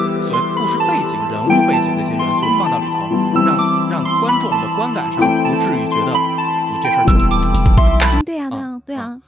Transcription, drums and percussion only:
7.08 kick, closed hi-hat
7.20 closed hi-hat
7.31 closed hi-hat
7.43 closed hi-hat
7.55 closed hi-hat
7.66 kick, closed hi-hat
7.77 kick
8.01 clap, closed hi-hat
8.12 closed hi-hat

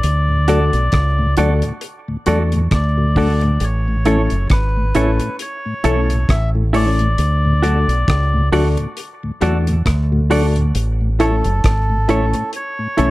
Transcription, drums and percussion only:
0.03 closed hi-hat
0.48 closed hi-hat
0.73 closed hi-hat
0.92 kick, cross-stick, closed hi-hat
1.37 closed hi-hat
1.62 closed hi-hat
1.81 closed hi-hat
2.26 closed hi-hat
2.52 closed hi-hat
2.71 kick, cross-stick, closed hi-hat
3.16 kick, open hi-hat
3.41 closed hi-hat
3.60 closed hi-hat
4.05 closed hi-hat
4.30 closed hi-hat
4.50 kick, cross-stick, closed hi-hat
4.95 closed hi-hat
5.20 closed hi-hat
5.39 closed hi-hat
5.84 closed hi-hat
6.10 closed hi-hat
6.29 kick, cross-stick, closed hi-hat
6.74 open hi-hat
6.99 closed hi-hat
7.18 closed hi-hat
7.63 closed hi-hat
7.89 closed hi-hat
8.08 kick, cross-stick, closed hi-hat
8.53 open hi-hat
8.77 closed hi-hat
8.97 closed hi-hat
9.41 closed hi-hat
9.67 closed hi-hat
9.86 kick, cross-stick, closed hi-hat
10.31 open hi-hat
10.56 closed hi-hat
10.75 closed hi-hat
11.20 closed hi-hat
11.44 closed hi-hat
11.64 kick, cross-stick, closed hi-hat
12.09 closed hi-hat
12.34 closed hi-hat
12.53 closed hi-hat
12.98 closed hi-hat

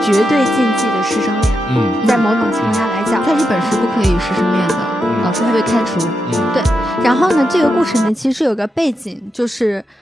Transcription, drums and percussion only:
0.13 shaker
0.46 shaker
0.78 shaker
1.11 shaker
1.43 kick, shaker
2.09 cross-stick, shaker
2.74 shaker
3.06 shaker
3.39 shaker
3.72 shaker
4.04 kick, shaker
4.70 cross-stick, shaker
5.35 shaker
5.67 shaker
6.00 shaker
6.33 shaker
6.65 kick, shaker
7.30 cross-stick, shaker
7.96 shaker

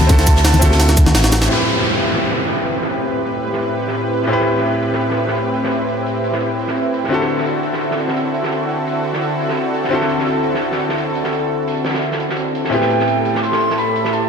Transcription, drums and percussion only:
0.01 high conga
0.09 kick, closed hi-hat, ride, high bongo
0.19 snare, cabasa
0.27 kick, closed hi-hat, cabasa
0.36 snare
0.45 snare, closed hi-hat, ride, high bongo
0.54 snare, closed hi-hat, high conga, cabasa
0.62 kick, closed hi-hat, cabasa
0.71 snare, high bongo
0.79 snare, closed hi-hat, ride
0.89 snare, cabasa
0.97 kick, closed hi-hat, cabasa
1.06 snare, high bongo, high conga
1.14 snare, closed hi-hat, ride
1.24 snare, cabasa
1.32 snare, closed hi-hat, open hi-hat, high bongo, cabasa
1.41 snare, closed hi-hat
1.59 snare
1.77 snare
1.85 closed hi-hat
2.12 snare
2.20 closed hi-hat
2.30 snare
2.38 closed hi-hat
2.47 snare
2.55 closed hi-hat
2.72 closed hi-hat
2.82 snare
2.90 closed hi-hat
3.07 closed hi-hat
3.26 closed hi-hat
3.35 closed hi-hat
3.43 closed hi-hat
3.53 snare
3.61 closed hi-hat
3.77 open hi-hat
3.88 snare
3.95 closed hi-hat
4.13 closed hi-hat
4.23 snare
4.30 closed hi-hat
4.40 snare
4.48 closed hi-hat
4.58 snare
4.66 closed hi-hat
4.83 closed hi-hat
4.93 snare
5.01 closed hi-hat
5.10 snare
5.18 closed hi-hat
5.27 snare
5.35 closed hi-hat
5.54 closed hi-hat
5.63 snare
5.71 closed hi-hat
5.89 closed hi-hat
6.07 closed hi-hat
6.15 closed hi-hat
6.24 closed hi-hat
6.32 snare
6.41 closed hi-hat
6.59 open hi-hat
6.67 snare
6.76 closed hi-hat
6.94 closed hi-hat
7.04 snare
7.12 closed hi-hat
7.21 snare
7.28 closed hi-hat
7.38 snare
7.45 closed hi-hat
7.63 closed hi-hat
7.73 snare
7.81 closed hi-hat
7.91 snare
7.99 closed hi-hat
8.08 snare
8.16 closed hi-hat
8.34 closed hi-hat
8.43 snare
8.52 closed hi-hat
8.69 closed hi-hat
8.87 closed hi-hat
8.96 closed hi-hat
9.04 closed hi-hat
9.13 snare
9.22 closed hi-hat
9.39 open hi-hat
9.48 snare
9.57 closed hi-hat
9.74 closed hi-hat
9.84 snare
9.92 closed hi-hat
10.01 snare
10.09 closed hi-hat
10.19 snare
10.26 closed hi-hat
10.44 closed hi-hat
10.54 snare
10.62 closed hi-hat
10.72 snare
10.80 closed hi-hat
10.89 snare
10.98 closed hi-hat
11.15 closed hi-hat
11.24 snare
11.33 closed hi-hat
11.68 closed hi-hat
11.77 closed hi-hat
11.85 snare, closed hi-hat
11.89 snare, closed hi-hat
11.94 snare, closed hi-hat
12.02 closed hi-hat
12.11 snare
12.20 closed hi-hat
12.29 snare
12.37 closed hi-hat
12.55 closed hi-hat
12.64 snare
12.72 closed hi-hat
12.81 snare
12.90 closed hi-hat
12.99 snare
13.08 closed hi-hat
13.25 closed hi-hat
13.35 snare
13.43 closed hi-hat
13.52 snare
13.60 closed hi-hat
13.70 snare
13.78 closed hi-hat
13.96 closed hi-hat
14.05 snare
14.13 closed hi-hat

